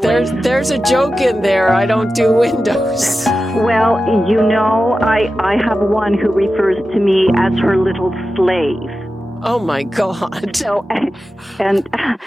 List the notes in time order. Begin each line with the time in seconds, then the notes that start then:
0.05 D#2 D#5
0.32 F#3
0.60 A#4
0.84 F4 G#5
1.12 F#4 F#5
1.41 A#4
1.68 A#2 F5
1.95 A#3
2.20 A#4 D#5
2.49 C#4
2.75 A#4 C#5
2.98 C#4
3.26 F#2 G#5
3.53 A#3
3.80 A#4 F#5
4.08 C#5
4.38 A#4 D#5
4.67 C#4
5.00 D2 D#5
5.36 A3
5.70 F#4 D5
6.06 E4
6.44 A4
6.85 F#4
7.27 D#2 A#2 F#3 A#3 D#4 F4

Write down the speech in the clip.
There's, there's a joke in there. I don't do windows. Well, you know, I, I have one who refers to me as her little slave. Oh my God. So, and